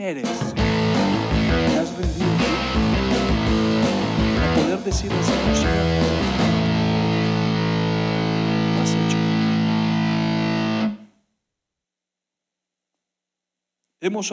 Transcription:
0.24 snare
0.41 mid tom
0.57 picked electric bass A1, distorted electric guitar A2 E3 A3, kick, open hi-hat
0.94 picked electric bass G1, distorted electric guitar G2 D3 G3, snare, open hi-hat
1.12 picked electric bass A1, distorted electric guitar A2 E3
1.31 picked electric bass A1, distorted electric guitar A2 E3 A3, kick, open hi-hat
1.49 picked electric bass E2, distorted electric guitar E3 B3 E4, kick
1.67 snare, open hi-hat
2.03 kick, open hi-hat
2.20 picked electric bass A1, distorted electric guitar A2 E3
2.38 picked electric bass C2, distorted electric guitar C3 G3 C4, snare, open hi-hat
2.75 picked electric bass A1, distorted electric guitar A2 E3 A3, kick, open hi-hat
2.93 picked electric bass C2, distorted electric guitar C3 G3 C4, kick
3.11 snare, open hi-hat
3.29 picked electric bass A1, distorted electric guitar A2 E3 A3, kick
3.46 picked electric bass A1, distorted electric guitar A2 E3 A3, kick, open hi-hat
3.82 picked electric bass G1, distorted electric guitar G2 D3 G3, snare, open hi-hat
4.02 picked electric bass A1, distorted electric guitar A2 E3
4.17 picked electric bass A1, distorted electric guitar A2 E3 A3, kick, open hi-hat
4.36 picked electric bass E2, distorted electric guitar E3 B3 E4, kick
4.55 snare, open hi-hat
4.91 kick, open hi-hat
5.10 picked electric bass A1, distorted electric guitar A2 E3
5.27 picked electric bass C2, distorted electric guitar C3 G3 C4, snare, open hi-hat
5.45 picked electric bass D2, distorted electric guitar D3 A3 D4, kick
5.62 picked electric bass E2, distorted electric guitar E3 B3 E4, kick, open hi-hat
6.01 snare, open hi-hat
6.19 picked electric bass C2, distorted electric guitar C3 G3 C4, snare
6.37 picked electric bass A1, distorted electric guitar A2 E3 A3, snare, floor tom, splash

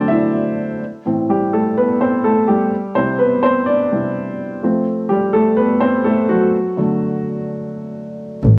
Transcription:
Already playing: upright piano D3 F#3 A3 C4 D4 A4 C5 D5
0.08 upright piano E4 E5
1.06 upright piano A2 E3 C4
1.30 upright piano G3 G4
1.53 upright piano A3 A4
1.78 upright piano B3 B4
2.01 upright piano C4 C5
2.24 upright piano A3 A4
2.48 upright piano G3 G4
2.95 upright piano C3 G3 C4 E4 C5
3.19 upright piano B3 B4
3.43 upright piano C4 C5
3.66 upright piano D4 D5
3.91 upright piano C3 G3 E4
4.63 upright piano F3 A3 C4
5.09 upright piano G3 G4
5.33 upright piano A3 A4
5.57 upright piano B3 B4
5.80 upright piano C4 C5
6.04 upright piano A3 A4
6.29 upright piano F#3 F#4
6.77 upright piano D3 F#3 A3
8.44 double bass A1

